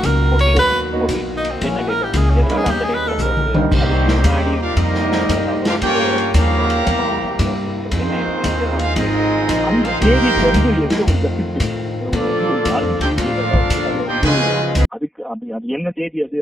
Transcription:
Already playing: trombone section D#3 A#3 B3 F#4
0.03 upright bass C#2, hollow-body jazz guitar B2 F#3 A#3 D#4, tenor saxophone A#4, kick, hi-hat pedal, ride
0.39 tenor saxophone C#5, ride
0.56 upright bass D#2, hollow-body jazz guitar B2 F#3 A#3 D#4, tenor saxophone B4, kick, ride
0.92 grand piano A#3 B3 C#4 D#4 F#4
1.09 upright bass B1, hollow-body jazz guitar B2 F#3 A#3 D#4, kick, hi-hat pedal, ride
1.37 tenor saxophone D#4
1.45 ride
1.51 tenor saxophone C4
1.61 upright bass A#1, hollow-body jazz guitar A#2 E3 G#3 C#4, trombone section C#3 G#3 E4, kick, ride
1.65 tenor saxophone C#4
1.77 tenor saxophone F#4
1.89 tenor saxophone A#4
2.03 tenor saxophone G4
2.14 upright bass C#2, hollow-body jazz guitar A#2 E3 G#3 C#4, tenor saxophone G#4, kick, hi-hat pedal, ride
2.30 tenor saxophone C#4
2.42 tenor saxophone E4
2.49 grand piano G3 B3 C#4 D#4 A#4, muted upright bass stroke, ride
2.57 tenor saxophone G#4
2.65 upright bass D#2, hollow-body jazz guitar D#3 B3 C#4 G4, trombone section G3 B3 D#4, kick, ride
2.70 tenor saxophone G4
2.84 tenor saxophone G#4
2.94 tenor saxophone B4
3.08 tenor saxophone A4
3.18 upright bass B1, hollow-body jazz guitar D#3 B3 C#4 G4, tenor saxophone A#4, hi-hat pedal, mid tom
3.37 mid tom
3.54 grand piano G3 C4 D4 D#4 A#4, mid tom
3.71 upright bass C2, hollow-body jazz guitar C3 G3 A#3 D#4, trombone section C3 D#3 G3 A#3 C4 D#4 G4, trumpet section A#3 D#4 G4 C5, kick, crash
4.08 snare
4.24 upright bass D#2, hollow-body jazz guitar C3 G3 A#3 D#4, kick, hi-hat pedal, ride
4.59 trumpet section D4 G4 A#4 F5, trombone section F4
4.76 upright bass F2, hollow-body jazz guitar C3 G3 A#3 D#4, trombone section G3 A#3 D#4, trumpet section C4 G4 A#4 D#5, kick, ride
4.95 snare
5.12 snare
5.29 upright bass F#2, hollow-body jazz guitar C3 G3 A#3 D#4, kick, hi-hat pedal, ride
5.65 trumpet section D4 G4 A#4 F5, trombone section F4, snare, ride
5.81 hollow-body jazz guitar G2 F3 A#3 C#4, upright bass G2, trombone section C#3 G3 A#3 C#4 F4 G4, trumpet section F4 A#4 C#5 G5, kick, ride
6.18 ride
6.34 upright bass D#2, hollow-body jazz guitar G2 F3 A#3 C#4, trombone section C#3 F3 A#3, trumpet section G4 C#5 F5 A#5, kick, hi-hat pedal, ride
6.70 ride
6.86 upright bass E2, hollow-body jazz guitar C3 G3 A#3 E4, trombone section C3 A#3 E4, kick, ride
7.23 muted upright bass stroke
7.39 upright bass G2, hollow-body jazz guitar C3 G3 A#3 E4, kick, hi-hat pedal, ride
7.91 upright bass F2, trombone section D#3 G#3 C4 F4, hollow-body jazz guitar F3 C4 D#4 G#4, trumpet section G#3 D#4 F4 C5, kick, ride
8.27 muted upright bass stroke
8.44 upright bass D#2, hollow-body jazz guitar F3 C4 D#4 G#4, kick, hi-hat pedal, ride
8.79 trombone section G#3 C4 F4, trumpet section D#4 G#4 C5 F5, ride
8.95 upright bass G#1, hollow-body jazz guitar F3 C4 D#4 G#4, trombone section G#3 C4 D#4, trumpet section C4 F4 G#4 D#5, kick, ride
9.49 upright bass A#1, hollow-body jazz guitar F3 C4 D#4 G#4, kick, hi-hat pedal, ride
9.83 trombone section G#3 C4 F4, trumpet section D#4 G#4 C5 F5, ride
10.00 upright bass C2, hollow-body jazz guitar C3 A#3 D#4 G4, trombone section A#3 C4 D#4 G4, trumpet section D#4 A#4 C5 G5, kick, ride
10.19 upright bass A#1
10.36 upright bass G1, snare
10.54 upright bass D2, hollow-body jazz guitar C3 A#3 D#4 G4, kick, hi-hat pedal, ride
10.90 muted upright bass stroke, snare, ride
11.07 upright bass F2, hollow-body jazz guitar F2 D#3 A3 C4, trombone section A3 C4 F4, kick, ride
11.59 hollow-body jazz guitar F2 D#3 A3 C4, upright bass A2, kick, hi-hat pedal, ride
12.12 upright bass A#2, hollow-body jazz guitar A#2 F3 A3 D4, trombone section D3 F3 D4 A4, trumpet section A#3 F4 A4 D5, kick, ride
12.65 upright bass G2, hollow-body jazz guitar A#2 F3 A3 D4, kick, hi-hat pedal, ride
12.82 upright bass F2
13.00 upright bass D2, trumpet section D#4 A4 C5 G5, trombone section G4, ride
13.17 upright bass A2, hollow-body jazz guitar A#2 F3 A3 D4, trombone section F3 D4 F4, trumpet section D4 A4 A#4 F5, kick, ride
13.54 kick
13.70 upright bass A#2, hollow-body jazz guitar A#2 F3 A3 D4, kick, hi-hat pedal, ride
14.06 trumpet section D#4 A4 C5 G5, trombone section G4
14.22 trombone section B2 C#3 F3 G#3 B3 D#4, hollow-body jazz guitar C#3 F3 B3 D#4, upright bass C#3, trumpet section F4 B4 D#5 G#5, kick, ride
14.75 upright bass C#2, hollow-body jazz guitar C#3 F3 B3 D#4, trombone section F3 G#3 B3, trumpet section G#4 D#5 F5 B5, kick, hi-hat pedal, ride

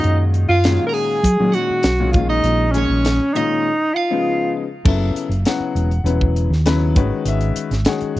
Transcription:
Already playing: grand piano A#2 D#3 G#3 C#4 F#4, alto saxophone D#4, overdriven electric guitar D#5
0.04 fingered electric bass F#2, closed hi-hat
0.34 closed hi-hat
0.48 fingered electric bass F#2, alto saxophone F4, overdriven electric guitar F5
0.64 grand piano A#2 D#3 G#3 C#4 F#4, snare, closed hi-hat
0.87 alto saxophone A#4, overdriven electric guitar A#5
0.93 alto saxophone G#4, overdriven electric guitar G#5, open hi-hat
1.23 fingered electric bass F#3, kick, closed hi-hat
1.39 grand piano A#2 D#3 G#3 C#4 F#4, fingered electric bass F#3
1.52 alto saxophone F#4, overdriven electric guitar F#5, closed hi-hat
1.70 muted fingered electric bass stroke
1.83 fingered electric bass B1, snare, closed hi-hat
2.00 grand piano A#2 D#3 G#3 C#4 F4
2.12 fingered electric bass A#1, grand piano A#2 D#3 G#3 C#4 F4, alto saxophone F4, overdriven electric guitar F5, kick, closed hi-hat
2.29 alto saxophone D#4, overdriven electric guitar D#5
2.44 fingered electric bass A#1, closed hi-hat
2.72 grand piano A#2 D#3 G#3 C#4 G#4, alto saxophone C#4, closed hi-hat
2.78 overdriven electric guitar C#5
2.89 fingered electric bass A#1
3.05 snare, closed hi-hat
3.34 grand piano A#2 D#3 G#3 C#4 F4, alto saxophone D#4, overdriven electric guitar D#5, closed hi-hat
3.94 alto saxophone F4, overdriven electric guitar F5
4.10 grand piano C#3 F3 G#3 B3 D#4
4.85 fingered electric bass F#1, grand piano C#3 F#3 B3 E4 A4 E5, kick, crash
5.15 muted fingered electric bass stroke, closed hi-hat
5.29 fingered electric bass F#1, closed hi-hat
5.45 grand piano C#3 F#3 B3 E4 F#4 F#5, snare, closed hi-hat
5.60 muted fingered electric bass stroke
5.75 fingered electric bass E1, closed hi-hat
5.91 closed hi-hat
6.04 fingered electric bass E1, grand piano C#3 F#3 B3 E4 B4, closed hi-hat
6.21 kick
6.36 closed hi-hat
6.50 fingered electric bass D#2, snare
6.66 grand piano C#3 F#3 B3 E4 B4, snare, closed hi-hat
6.95 fingered electric bass G#1, grand piano D#3 G#3 C#4 F#4 B4, kick, closed hi-hat
7.25 fingered electric bass G#1, grand piano E5, closed hi-hat
7.41 closed hi-hat
7.55 muted fingered electric bass stroke, closed hi-hat
7.71 fingered electric bass G#1, snare, closed hi-hat
7.85 grand piano D#3 G#3 C#4 F#4 G#4 F#5, snare, closed hi-hat
8.01 muted fingered electric bass stroke, closed hi-hat
8.16 fingered electric bass F#1

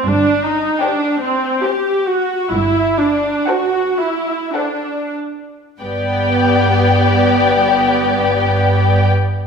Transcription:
0.05 double bass section G1, cello section G2, viola section D4
0.43 viola section D#4
0.81 viola section D4, violin section G4 C5 G5
1.21 viola section C4
1.63 viola section G4, violin section G4 C5 G5
2.06 viola section F#4
2.51 double bass section G1, cello section G2, viola section E4
2.98 viola section D4
3.48 viola section F#4, violin section A4 C5 F#5
3.99 viola section E4
4.54 viola section D4, violin section A4 C5 F#5
5.80 double bass section G1, cello section G2, viola section B3, violin section G4 D5 G5

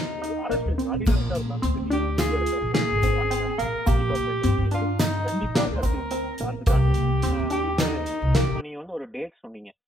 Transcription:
Already playing: upright bass D#2, tenor saxophone D#4
0.22 synth arpeggio sound D#4, closed hi-hat
0.49 upright bass A#1, synth arpeggio sound A#3, closed hi-hat
0.66 upright bass D#2
0.78 synth arpeggio sound C4, closed hi-hat
0.93 upright bass A#1
1.06 upright bass A#1, synth arpeggio sound A#3, kick, crash, shaker
1.34 upright bass A#1, closed hi-hat
1.62 upright bass D2, synth arpeggio sound C4, closed hi-hat, shaker
1.77 upright bass D2
1.90 synth arpeggio sound D4, tenor saxophone G4, closed hi-hat
2.18 synth arpeggio sound F4, tenor saxophone G#4, snare, closed hi-hat, shaker
2.46 closed hi-hat
2.62 upright bass A#1
2.74 synth arpeggio sound A#3, tenor saxophone G#4, snare, closed hi-hat
2.90 upright bass G#1
3.02 synth arpeggio sound C4, kick, closed hi-hat, shaker
3.31 synth arpeggio sound C4, closed hi-hat, shaker
3.58 upright bass A#1, synth arpeggio sound A#3, tenor saxophone A#4, closed hi-hat
3.86 upright bass A#1, synth arpeggio sound A#3, tenor saxophone G4, kick, closed hi-hat, shaker
4.15 upright bass A#1, closed hi-hat
4.43 upright bass G2, synth arpeggio sound C4, closed hi-hat, shaker
4.58 upright bass G2
4.71 synth arpeggio sound D4, tenor saxophone F4, closed hi-hat
4.99 synth arpeggio sound D#4, tenor saxophone D#4, snare, closed hi-hat, shaker
5.28 closed hi-hat
5.42 upright bass A#1
5.55 synth arpeggio sound A#3, tenor saxophone D4, snare, closed hi-hat
5.70 upright bass D2
5.76 tenor saxophone C5
5.83 synth arpeggio sound C4, tenor saxophone A#4, kick, closed hi-hat, shaker
6.11 synth arpeggio sound C4, closed hi-hat, shaker
6.38 upright bass A#1, synth arpeggio sound A#3, closed hi-hat
6.66 upright bass C2, synth arpeggio sound A#3, tenor saxophone G4, kick, closed hi-hat, shaker
6.94 upright bass C2, closed hi-hat
7.22 upright bass D#2, synth arpeggio sound C4, snare, closed hi-hat, shaker
7.39 upright bass D#2
7.50 synth arpeggio sound D4, tenor saxophone G4, closed hi-hat
7.78 synth arpeggio sound D#4, tenor saxophone D#4, snare, closed hi-hat, shaker
8.06 closed hi-hat
8.22 upright bass C2
8.35 synth arpeggio sound A#3, tenor saxophone G4, snare, closed hi-hat
8.50 upright bass A#1

